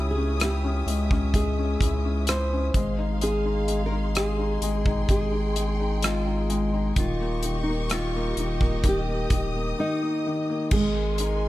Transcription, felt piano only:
Already playing: C#3 C#4 E4
0.17 C#4
0.41 E4
0.64 C#4
0.88 G#3
1.12 C#4
1.34 G#3
1.59 C#4
1.82 E4
2.05 C#4
2.29 E4
2.53 C#4
2.76 G#3
2.98 D#4
3.22 G#3
3.45 D#4
3.68 G#3
3.92 D#4
4.16 G#3
4.39 D#4
4.63 G#3
4.87 D#4
5.09 G#3
5.33 D#4
5.57 G#3
5.80 D#4
6.03 G#3
6.27 D#4
6.50 G#3
6.74 D#4
6.97 D#3
7.20 A#3
7.44 D#3
7.69 A#3
7.92 D#3
8.15 A#3
8.39 D#3
8.61 A#3
8.85 D#3
9.08 A#3
9.32 D#3
9.56 A#3
9.79 D#3
10.02 A#3
10.27 D#3
10.50 A#3
10.72 G#3
11.19 D#4

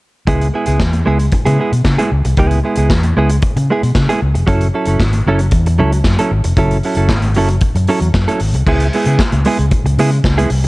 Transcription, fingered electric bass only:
0.27 C#2
0.68 C#2
0.80 E2
1.07 C#2
1.33 muted fingered electric bass stroke
1.46 C#3
1.72 B2
1.85 C#3
2.12 C#2
2.25 C2
2.38 C#2
2.77 C#2
2.90 E2
3.17 C#2
3.43 muted fingered electric bass stroke
3.56 C#3
3.83 B2
3.95 C#3
4.22 C#2
4.35 F1
4.47 F#1
4.87 F#1
5.00 G#1
5.26 F#1
5.52 E2
5.79 C#2
6.05 F#2
6.31 G#1
6.45 F1
6.57 F#1
6.97 F#1
7.09 G#1
7.36 F#1
7.62 muted fingered electric bass stroke
7.75 F#2
8.01 E2
8.14 F#2
8.41 G#1
8.53 C2
8.66 C#2
9.06 C#3
9.33 C#2
9.59 C#2
9.84 C#2
9.98 C#3
10.24 C#2
10.51 C2

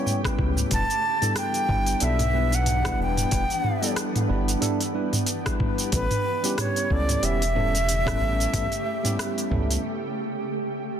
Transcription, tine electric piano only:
Already playing: G3 B3 C#4 E4 C#5
0.24 G3 B3 E4 B4
0.70 G3 B3 D4 E4 B4
1.22 G3 B3 D4 E4 A4
1.68 G3 B3 D4 E4 B4
2.00 G3 B3 D4 E4 A4
2.33 G3 B3 D4 E4 B4
2.84 G3 B3 D4 E4 B4
3.31 G3 B3 D4 E4 B4
3.82 G3 B3 D4 E4 A4
4.28 G3 B3 D4 E4 B4
4.61 G3 B3 D4 E4 A4
4.94 G3 B3 D4 E4 B4
5.45 G3 B3 D4 E4 B4
5.92 G3 B3 C#4 E4 A4
6.43 G3 B3 C#4 E4 G4
6.90 G3 B3 C#4 E4 A4
7.22 G3 B3 C#4 E4 G4
7.55 G3 B3 C#4 E4 A4
8.05 G3 B3 C#4 E4 A4
8.52 G3 B3 C#4 E4 A4
9.03 G3 B3 C#4 E4 G4
9.50 G3 B3 C#4 E4 A4

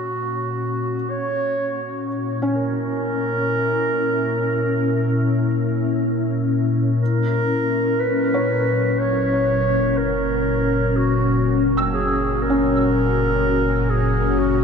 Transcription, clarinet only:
Already playing: F#4
1.10 C#5
2.55 A#4
7.02 A#4
8.00 B4
8.99 C#5
9.97 A#4
10.96 F#4
11.93 G#4
12.42 A#4
13.90 G#4
14.39 F#4

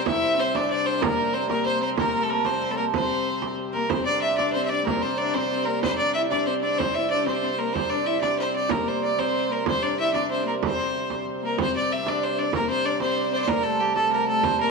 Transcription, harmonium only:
0.06 C3 G3
3.89 C3 G3
7.75 C3 G3
11.58 C3 G3

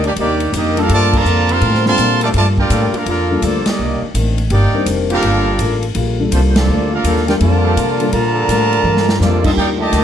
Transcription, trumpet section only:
0.06 A#3 D#4 G4 D5
0.19 A#3 D#4 G4 D5
0.55 A#3 D4 G4 D#5
0.80 D4 G4 A#4 F5
0.93 F4 A#4 D5 A5
1.16 F4 D5 A5 A#5
1.51 A#4 F5 A5 C6
1.87 A#4 F5 A5 C6
2.22 F4 A#4 D5 A5
2.36 F4 A#4 D5 A5
2.59 F4 A#4 D5 G5
2.95 D4 A4 A#4 F5
3.07 D4 A4 A#4 F5
3.43 A#3 F4 A4 D5
3.67 A#3 G4 D5 D#5
4.53 D#4 A#4 D5 G5
5.12 D4 A4 A#4 F5
6.33 A3 D4 F4 C5
6.48 C5
6.56 A#3 F4 A4 D5
6.94 D4 A4 A#4 F5
7.28 F4 A#4 D5 G5
7.41 F4 A#4 D5 A5
8.12 F4 D5 A5 A#5
9.20 A#3 F4 A4 D5
9.45 C4 F4 A4 D#5
9.57 D#4 A#4 D5 G5
9.80 G4 D5 D#5 A5

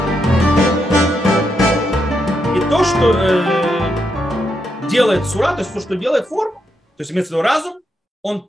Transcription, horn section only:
0.07 A#3 A#4
0.24 C#4 C#5
0.40 D4 D5
0.57 D4 E4 G4
0.92 D4 E4 G4
1.26 E4 G4 A4
1.60 E4 G4 A4

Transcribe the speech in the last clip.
И то, что э, делает сура, то есть то, что делает форму, то есть имеется в виду разум, он